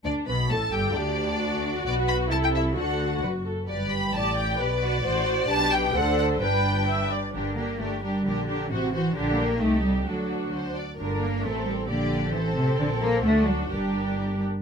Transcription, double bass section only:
X:1
M:2/4
L:1/8
Q:1/4=132
K:G
V:1 name="Double bass section" clef=bass
D,, B,,, A,,, G,,, | D,,4 | B,,,2 C,,2 | D,,2 F,,, z |
G,,,2 A,,,2 | B,,,2 A,,,2 | B,,,2 D,,2 | G,,,3 z |
[K:Gm] G,,,2 G,,,2 | B,,,2 A,,,2 | B,,,2 C,,2 | D,,3 z |
G,,,2 A,,,2 | B,,,2 A,,,2 | B,,,2 D,,2 | G,,,3 z |]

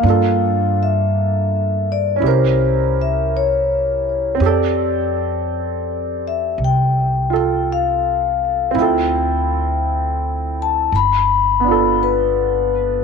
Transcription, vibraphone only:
X:1
M:4/4
L:1/8
Q:"Swing" 1/4=55
K:Flyd
V:1 name="Vibraphone"
f e2 d c e _d2 | d3 e g2 f2 | g3 a b2 B2 |]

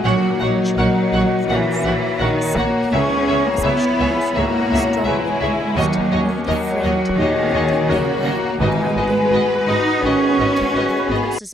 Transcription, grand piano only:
X:1
M:4/4
L:1/8
Q:1/4=84
K:G#m
V:1 name="Grand piano"
(3A,, A, c (3A c F (3A,, A, c (3A c F | (3C,, B, c (3B c E (3G,, B,, c (3B c E | (3D,, A, c (3A c F (3A,, A, c (3A c F | (3G,, B, B (3F B F (3D, B, B (3F B F |]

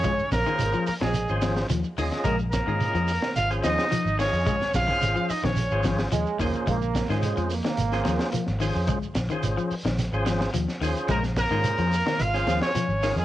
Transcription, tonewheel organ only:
X:1
M:4/4
L:1/16
Q:1/4=109
K:Bbm
V:1 name="Tonewheel organ"
[DFAd] z2 [DFAc]3 z3 [DFAc]3 z2 [DFAe]2- | [DFAe] z2 [DFAe]3 z3 [DFAc]3 z2 [DFAe]2- | [DFAe] z2 [DFAc]3 z3 [DFAc]3 z2 [DFAc]2- | [DFAc] z2 [DFAc]3 z3 [DFAc]3 z2 [DFAc]2- |
[DFAc] z2 [DFAc]3 z3 [DFAc]3 z2 [DFAc]2- | [DFAc] z2 [DFAc]3 z3 [DFAc]3 z2 [DFAB]2 |]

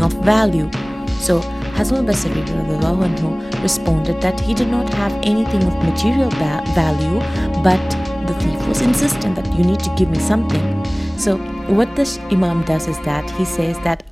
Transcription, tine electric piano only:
X:1
M:4/4
L:1/16
Q:1/4=86
K:Bbdor
V:1 name="Tine electric piano"
[A,B,DF]8- [A,B,DF]2 [A,B,DF] z4 z | [A,B,DF]8- [A,B,DF]2 [A,B,DF] z4 z | [G,B,DE]8- [G,B,DE]2 [G,B,DE] z4 z | [G,B,DE]8- [G,B,DE]2 [G,B,DE] z4 z |
[A,B,DF]16 |]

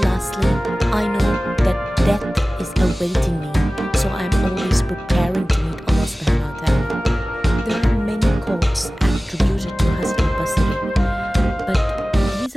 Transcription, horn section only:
X:1
M:4/4
L:1/8
Q:"Swing 16ths" 1/4=77
K:Cm
V:1 name="Horn section"
[D,F,B,F]6- [D,F,B,F] z | [C,G,CG]6- [C,G,CG] z | [F,B,DB]6- [F,B,DB] z | [G,CEc]6- [G,CEc] z |]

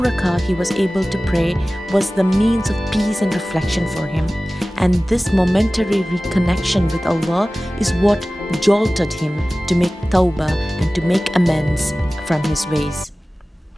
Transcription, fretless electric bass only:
X:1
M:4/4
L:1/16
Q:"Swing 16ths" 1/4=92
K:Gmix
V:1 name="Fretless electric bass" clef=bass
G,,,2 z4 B,,,2 D,,2 z4 _G,,,2 | G,,,2 z4 B,,,2 z2 G,,,2 z3 E,,, | F,,,2 z4 A,,,2 C,,2 z4 E,,,2 | F,,,2 z4 A,,,2 z2 F,,,2 z3 _G,,, |
G,,,2 z4 B,,,2 D,,2 z4 _G,,,2 |]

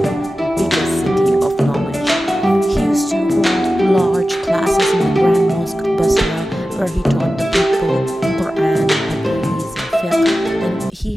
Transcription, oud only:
X:1
M:4/4
L:1/16
Q:"Swing 16ths" 1/4=88
K:Em
V:1 name="Oud"
D z E2 F2 G4 A D E F G z | D z E2 F2 G4 E G A F G F | E z G2 A2 c4 e E G A c z | E z G2 A2 c4 e E G A c z |]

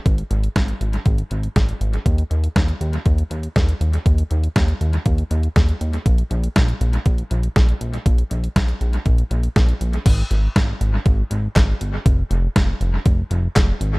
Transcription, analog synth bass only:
X:1
M:4/4
L:1/8
Q:1/4=120
K:Ebmix
V:1 name="Analog synth bass" clef=bass
A,,, A,,, A,,, A,,, A,,, A,,, A,,, A,,, | E,, E,, E,, E,, E,, E,, E,, E,, | E,, E,, E,, E,, E,, E,, E,, E,, | B,,, B,,, B,,, B,,, B,,, B,,, B,,, B,,, |
B,,, B,,, B,,, B,,, B,,, B,,, B,,, B,,, | A,,, A,,, A,,, A,,, A,,, A,,, A,,, G,,, | F,,, F,,, F,,, F,,, F,,, F,,, F,,, A,,, |]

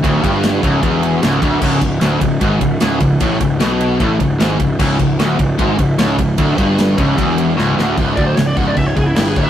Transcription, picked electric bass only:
X:1
M:4/4
L:1/8
Q:1/4=151
K:C#phr
V:1 name="Picked electric bass" clef=bass
D,,, =G,,,2 C,,, E,,,2 C,,, D,,, | C,,, C,,, D,,, C,,, G,,, C,,, C,,, C,,, | A,,, C,,, B,,,2 A,,, C,,, G,,, C,,, | C,,, C,,, D,,, C,,, G,,, C,,, C,,, C,,, |
D,,, =G,,,2 C,,, E,,,2 C,,, D,,, | C,,, D,,, C,,, C,,, C,,, C,,, =G,,, D,,, |]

